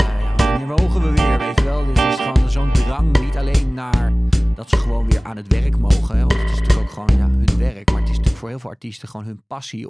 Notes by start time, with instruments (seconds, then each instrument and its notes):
0.00 sub bass G1, kick, cross-stick
0.39 clean electric guitar A#3 D4 G4, kick, cross-stick, closed hi-hat
0.78 sub bass A#1, kick
1.17 sub bass A1, clean electric guitar A#3 D4 G4, kick, closed hi-hat
1.40 clean electric guitar A#3 D4 G4
1.58 sub bass G1, kick, cross-stick
1.96 clean electric guitar A#3 D4 G4, kick, closed hi-hat
2.19 clean electric guitar A#3 D4 G4
2.36 sub bass G1, kick
2.75 kick, closed hi-hat
2.98 sub bass A1
3.15 sub bass G1, kick, cross-stick
3.54 kick, closed hi-hat
3.94 sub bass A#1, kick
4.33 sub bass A1, kick, closed hi-hat
4.73 sub bass G1, kick, cross-stick
5.11 kick, closed hi-hat
5.51 sub bass A1, kick
5.90 kick, closed hi-hat
6.13 sub bass A#1
6.30 kick, cross-stick
6.70 kick, cross-stick, closed hi-hat
7.09 sub bass C2, kick
7.48 sub bass A#1, kick, closed hi-hat
7.88 sub bass A1, kick, cross-stick
8.26 kick, closed hi-hat